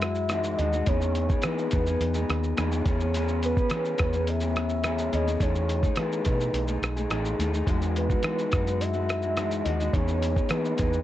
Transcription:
Already playing: fingered electric bass F#2, clean electric guitar G#3 F#4, soft synth lead E5
0.02 cross-stick, closed hi-hat, shaker
0.15 shaker
0.29 clean electric guitar E3 G#3 D#4 F#4, cross-stick, closed hi-hat, shaker
0.44 shaker
0.57 fingered electric bass D#2, clean electric guitar E3 G#3 D#4 F#4, soft synth lead D#5, closed hi-hat, shaker
0.73 clean electric guitar G#3 D#4 F#4, shaker
0.86 fingered electric bass E2, clean electric guitar E3 B3 D#4 G#4, soft synth lead C#5, kick, closed hi-hat, shaker
1.01 shaker
1.15 closed hi-hat, shaker
1.29 clean electric guitar B3 D#4 G#4, kick, shaker
1.42 clean electric guitar E3 B3 D#4, fingered electric bass E3, soft synth lead B4, cross-stick, closed hi-hat, shaker
1.46 clean electric guitar G#4
1.59 shaker
1.71 fingered electric bass E2, clean electric guitar E3 B3 D#4, soft synth lead B4, kick, closed hi-hat, shaker
1.75 clean electric guitar G#4
1.86 clean electric guitar B3 D#4 G#4, shaker
2.01 fingered electric bass E2, closed hi-hat, shaker
2.14 clean electric guitar B3 D#4 G#4, shaker
2.30 fingered electric bass D#2, cross-stick, closed hi-hat, shaker
2.44 shaker
2.57 fingered electric bass E2, clean electric guitar E3 B3 D#4 G#4, cross-stick, closed hi-hat, shaker
2.72 shaker
2.86 fingered electric bass E2, clean electric guitar E3 B3 C#4 G#4, kick, closed hi-hat, shaker
3.00 clean electric guitar B3 C#4 G#4, shaker
3.14 clean electric guitar E3 B3 C#4 G#4, closed hi-hat, shaker
3.28 shaker
3.43 soft synth lead B4, closed hi-hat, shaker
3.57 clean electric guitar B3 C#4 G#4, kick, shaker
3.70 fingered electric bass E3, clean electric guitar E3 B3 C#4, cross-stick, closed hi-hat, shaker
3.74 clean electric guitar G#4
3.85 shaker
3.98 fingered electric bass E2, clean electric guitar E3 B3 C#4, kick, cross-stick, closed hi-hat, shaker
4.02 clean electric guitar G#4
4.13 clean electric guitar B3 C#4 G#4, shaker
4.27 soft synth lead E5, closed hi-hat, shaker
4.40 clean electric guitar B3 C#4 G#4, shaker
4.56 cross-stick, closed hi-hat, shaker
4.69 shaker
4.84 clean electric guitar E3 B3 C#4 G#4, cross-stick, closed hi-hat, shaker
4.98 shaker
5.12 fingered electric bass D#2, clean electric guitar E3 B3 C#4 G#4, soft synth lead D#5, closed hi-hat, shaker
5.26 clean electric guitar B3 C#4 G#4, shaker
5.40 fingered electric bass E2, clean electric guitar E3 A3 D#4 G#4, soft synth lead C#5, kick, closed hi-hat, shaker
5.55 shaker
5.69 closed hi-hat, shaker
5.83 clean electric guitar A3 D#4 G#4, kick, shaker
5.96 clean electric guitar E3 A3 D#4 G#4, fingered electric bass E3, soft synth lead B4, cross-stick, closed hi-hat, shaker
6.12 shaker
6.25 fingered electric bass B2, clean electric guitar E3 A3 D#4 G#4, soft synth lead B4, kick, closed hi-hat, shaker
6.40 shaker
6.53 fingered electric bass B1, closed hi-hat, shaker
6.66 clean electric guitar A3 D#4 G#4, shaker
6.82 fingered electric bass B1, cross-stick, closed hi-hat, shaker
6.96 clean electric guitar A3 D#4 G#4, shaker
7.10 fingered electric bass A1, clean electric guitar E3 A3 D#4 G#4, cross-stick, closed hi-hat, shaker
7.25 shaker
7.38 fingered electric bass D#2, clean electric guitar E3 A3 D#4 G#4, closed hi-hat, shaker
7.52 clean electric guitar A3 D#4 G#4, shaker
7.66 fingered electric bass E2, clean electric guitar E3 G#3 D#4 F#4, kick, closed hi-hat, shaker
7.82 shaker
7.96 soft synth lead B4, closed hi-hat, shaker
8.09 clean electric guitar G#3 D#4 F#4, kick, shaker
8.23 clean electric guitar E3 G#3 D#4 F#4, fingered electric bass E3, cross-stick, closed hi-hat, shaker
8.39 shaker
8.51 fingered electric bass F#2, clean electric guitar E3 G#3 D#4 F#4, kick, cross-stick, closed hi-hat, shaker
8.65 clean electric guitar G#3 D#4 F#4, shaker
8.80 soft synth lead E5, closed hi-hat, shaker
8.93 clean electric guitar G#3 D#4 F#4, shaker
9.09 cross-stick, closed hi-hat, shaker
9.22 clean electric guitar G#3 D#4 F#4, shaker
9.37 clean electric guitar E3 G#3 D#4 F#4, cross-stick, closed hi-hat, shaker
9.51 shaker
9.64 fingered electric bass D#2, clean electric guitar E3 G#3 D#4, soft synth lead D#5, closed hi-hat, shaker
9.68 clean electric guitar F#4
9.79 clean electric guitar G#3 D#4 F#4, shaker
9.93 fingered electric bass E2, clean electric guitar E3 B3 D#4 G#4, soft synth lead C#5, kick, closed hi-hat, shaker
10.08 shaker
10.22 closed hi-hat, shaker
10.35 clean electric guitar B3 D#4 G#4, kick, shaker
10.49 clean electric guitar E3 B3 D#4 G#4, fingered electric bass E3, soft synth lead B4, cross-stick, closed hi-hat, shaker
10.65 shaker
10.77 fingered electric bass E2, clean electric guitar E3 B3 D#4 G#4, soft synth lead B4, kick, closed hi-hat, shaker
10.93 shaker

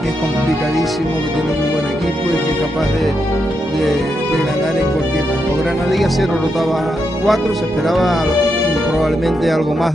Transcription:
0.03 upright bass A#1, grand piano A#2, tonewheel organ A#3 D#4 F#4, string section D#4 F#4 A#4
0.34 upright bass C#2, grand piano A#3 D#4 F#4 A#4 D#5
0.53 upright bass B1, string section D#4 G#4
0.83 upright bass A#1, grand piano A#3 D#4 F#4 A#4 D#5
1.02 upright bass A#1, grand piano A#2, tonewheel organ D3 F#3 G#3 A#3 B3, string section D4 F4 A#4
1.33 grand piano B3 D4 F#4 G#4 A#4
1.50 upright bass D2, string section F4 G#4 D5
1.82 grand piano B3 D4 F#4 G#4 A#4
2.00 upright bass D#2, tonewheel organ D#3 F#3 A#3 C#4 F5, grand piano D#3, string section C#4 F#4 A#4
2.33 upright bass C#2, grand piano C#4 D#4 F4 F#4 A#4
2.51 upright bass A#1
2.81 upright bass G#1, grand piano C#4 D#4 F4 F#4 G#4, string section A#4
2.99 upright bass G1, grand piano G2, tonewheel organ G3 A#3 C#4 D#4 G4, string section A#3 C#4 G4
3.31 grand piano A#3 C#4 D#4 G4 A#4
3.50 upright bass D2, string section C#4 D#4 A#4
3.81 grand piano A#3 C#4 D#4 G4 C#5
4.00 upright bass D#2, grand piano D#3, tonewheel organ D#3 F#3 G#3 B3 F4, string section F#4 G#4 B4
4.07 tonewheel organ F#4
4.30 upright bass C#2, grand piano B3 D#4 F#4 G#4 A#4
4.48 upright bass B1, string section F#4 G#4 C#5
4.80 upright bass C#2, grand piano B3 D#4 F#4 G#4 B4
4.98 upright bass C2, grand piano C3, tonewheel organ E3 G3 A#3 C4 G4, string section G4 A#4 D5
5.29 grand piano A#3 C4 E4 G4 A#4
5.47 upright bass A#1, string section C5
5.79 upright bass C2, grand piano A#3 C4 E4 G4 C5, string section B3 D#4 G#4
5.97 upright bass F1, tonewheel organ F3 G#3 B3 D#4 G#4
6.27 upright bass G#1, grand piano G#3 B3 D#4 F4 G#4, string section D#4 A#4
6.47 upright bass B1
6.77 grand piano G#3 B3 D#4 F4 B4
6.96 upright bass A#1, string section G#4 C#5
7.26 grand piano G#3 B3 D#4 F4 G#4, string section D#4 G#4 B4
7.46 upright bass A1
7.77 grand piano G#3 B3 D#4 F4 A#4, string section C#5
7.94 upright bass A#1, grand piano A#2, tonewheel organ F#3 A#3 B3 D4 G#4, string section F4 G#4 D5
8.26 upright bass D#2, grand piano A#3 B3 D4 F#4 G#4
8.45 upright bass D2
8.75 upright bass B1, grand piano A#3 B3 D4 F#4 A#4
8.94 upright bass A#1
9.25 grand piano A#3 B3 D4 F#4 G#4
9.44 upright bass D2, tonewheel organ D5
9.76 grand piano A#3 B3 D4 F#4 G#4, tonewheel organ C#4 F4 G#4 F#5

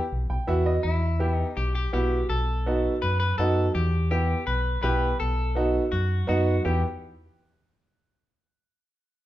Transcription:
0.12 fingered electric bass B1
0.30 fingered electric bass B1, upright piano G5
0.47 fingered electric bass E2, upright piano B3 E4 F#4 E5
0.66 upright piano D#5
0.83 fingered electric bass E2, clean electric guitar E4
1.19 upright piano B3 E4 G4
1.36 clean electric guitar D#4
1.57 fingered electric bass B1, clean electric guitar G4
1.75 clean electric guitar G4
1.93 fingered electric bass B1, upright piano B3 E4 F#4, clean electric guitar G4
2.29 fingered electric bass B1, clean electric guitar A4
2.66 upright piano B3 D#4 F#4
3.02 fingered electric bass F#2, clean electric guitar B4
3.20 clean electric guitar B4
3.38 fingered electric bass F#2, upright piano B3 D#4 F#4, clean electric guitar A4
3.75 fingered electric bass E2, clean electric guitar G4
4.11 upright piano B3 E4 G4, clean electric guitar G4
4.47 fingered electric bass B1, clean electric guitar B4
4.83 fingered electric bass B1, upright piano B3 E4 G4, clean electric guitar B4
5.20 fingered electric bass B1, clean electric guitar A4
5.55 upright piano B3 D#4 F#4
5.92 fingered electric bass F#2, clean electric guitar F#4
6.27 fingered electric bass F#2, upright piano B3 D#4 F#4, clean electric guitar F#4
6.65 fingered electric bass E2, upright piano B3 E4 G4, clean electric guitar G4

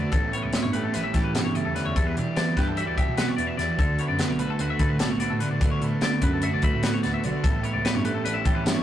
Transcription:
Already playing: overdriven electric guitar D3 A3 D4 F#4, clean electric guitar D3 A3 B3 F#4 B4 D5
0.11 tine electric piano A1, overdriven electric guitar A2 E3 G3 C#4 E4, clean electric guitar A2 A4, kick, closed hi-hat
0.33 clean electric guitar B3 C#5, closed hi-hat
0.43 tine electric piano C#2, clean electric guitar D5
0.52 overdriven electric guitar A2 E3 G3 C#4 E4, clean electric guitar B4, snare, closed hi-hat
0.63 tine electric piano G2, clean electric guitar C#5
0.73 overdriven electric guitar G3 C#4 E4, clean electric guitar A3 G4 B4, closed hi-hat
0.83 clean electric guitar A4
0.93 tine electric piano A1, overdriven electric guitar E3 G3 C#4 E4, clean electric guitar E4 B4, snare, closed hi-hat
1.04 clean electric guitar E5
1.14 tine electric piano A2, clean electric guitar E3 G4 A4, overdriven electric guitar G3 C#4 E4, kick, snare, closed hi-hat
1.24 clean electric guitar B4
1.34 tine electric piano G2, clean electric guitar B2 A4, snare, closed hi-hat
1.45 clean electric guitar C#5
1.55 clean electric guitar C#3 D5, overdriven electric guitar G3 C#4 E4, closed hi-hat
1.65 tine electric piano E2, clean electric guitar A4
1.75 overdriven electric guitar A2 E3 G3 C#4 E4, clean electric guitar D3 B4, snare, closed hi-hat
1.85 tine electric piano E2, clean electric guitar C#5
1.95 tine electric piano E2, overdriven electric guitar E3 G3 B3 E4, clean electric guitar E3 A4, kick, closed hi-hat
2.06 clean electric guitar B4
2.16 tine electric piano B2, clean electric guitar D4 G4, closed hi-hat
2.36 overdriven electric guitar E3 G3 B3 E4, tine electric piano E3, clean electric guitar D5, snare, closed hi-hat
2.56 tine electric piano G2, clean electric guitar G3 G4 B4, overdriven electric guitar G3 B3 E4, kick, snare, closed hi-hat
2.67 clean electric guitar A4
2.76 overdriven electric guitar E3 G3 B3 E4, clean electric guitar F#4 E5, closed hi-hat
2.87 tine electric piano D2, clean electric guitar D5
2.96 clean electric guitar B2 G4 E5, overdriven electric guitar G3 B3 E4, kick, closed hi-hat
3.07 tine electric piano B2
3.17 clean electric guitar F#4 B4, snare, closed hi-hat
3.28 clean electric guitar C#5
3.36 tine electric piano E2, overdriven electric guitar G3 B3 E4, clean electric guitar D4 D5, closed hi-hat
3.47 clean electric guitar E5
3.57 tine electric piano E2, overdriven electric guitar E3 G3 B3 E4, clean electric guitar E3 D5, snare, closed hi-hat
3.78 tine electric piano D2, overdriven electric guitar D3 A3 D4 F#4, clean electric guitar D3 A4, kick, closed hi-hat
3.99 clean electric guitar B3 C#5, closed hi-hat
4.08 tine electric piano F#2, clean electric guitar D5
4.19 overdriven electric guitar D3 A3 D4 F#4, clean electric guitar B4, snare, closed hi-hat
4.29 tine electric piano B1, clean electric guitar C#5
4.39 clean electric guitar A3 B4, overdriven electric guitar A3 D4 F#4, closed hi-hat
4.50 clean electric guitar A4
4.59 tine electric piano D2, overdriven electric guitar D3 A3 D4 F#4, clean electric guitar F#4 B4, closed hi-hat
4.70 clean electric guitar E5
4.79 clean electric guitar A2 A4 B4, tine electric piano D3, overdriven electric guitar D4 F#4, kick, closed hi-hat
4.83 overdriven electric guitar A3
4.89 clean electric guitar B4
4.99 tine electric piano B1, clean electric guitar F#4 A4, snare, closed hi-hat
5.10 clean electric guitar C#5
5.20 overdriven electric guitar A3 D4 F#4, clean electric guitar B3 D5, closed hi-hat
5.30 tine electric piano A2, clean electric guitar A4
5.40 overdriven electric guitar D3 A3 D4 F#4, clean electric guitar D3 B4, closed hi-hat
5.50 tine electric piano A2, clean electric guitar D5
5.61 overdriven electric guitar D3 A3 D4 F#4, clean electric guitar D3 B4, kick, closed hi-hat
5.71 clean electric guitar C#5
5.81 tine electric piano A2, clean electric guitar B3 A4, closed hi-hat
6.01 tine electric piano D3, overdriven electric guitar D3 A3 D4 F#4, clean electric guitar D5, snare, closed hi-hat
6.22 tine electric piano F#2, clean electric guitar A3 B4, overdriven electric guitar A3 D4 F#4, kick, closed hi-hat
6.33 clean electric guitar A4
6.42 overdriven electric guitar D3 A3 D4 F#4, clean electric guitar F#4 E5, closed hi-hat
6.53 tine electric piano B1, clean electric guitar D5
6.62 clean electric guitar A2 B4 E5, overdriven electric guitar A3 D4 F#4, kick, closed hi-hat
6.73 tine electric piano A2
6.83 clean electric guitar F#4 B4, snare, closed hi-hat
6.94 clean electric guitar C#5
7.03 tine electric piano D2, overdriven electric guitar A3 D4 F#4, clean electric guitar B3 D5, snare, closed hi-hat
7.14 clean electric guitar E5
7.24 tine electric piano B1, overdriven electric guitar D3 A3 D4 F#4, clean electric guitar D3 D5, closed hi-hat
7.44 tine electric piano A1, clean electric guitar A2 A4, overdriven electric guitar A2 E3 G3 C#4 E4, kick, closed hi-hat
7.63 clean electric guitar B3 C#5, closed hi-hat
7.73 tine electric piano C#2, clean electric guitar D5
7.85 overdriven electric guitar A2 E3 G3 C#4 E4, clean electric guitar B4, snare, closed hi-hat
7.95 tine electric piano G2, clean electric guitar C#5
8.04 overdriven electric guitar G3 C#4 E4, clean electric guitar A3 G4 B4, closed hi-hat
8.14 clean electric guitar A4
8.25 tine electric piano A1, overdriven electric guitar E3 G3 C#4 E4, clean electric guitar D4 B4, closed hi-hat
8.34 clean electric guitar E4 E5
8.45 tine electric piano A2, clean electric guitar E3 G4 A4, overdriven electric guitar G3 C#4 E4, kick, closed hi-hat
8.54 clean electric guitar B4
8.64 tine electric piano G2, clean electric guitar E4 A4, snare, closed hi-hat
8.74 clean electric guitar C#5

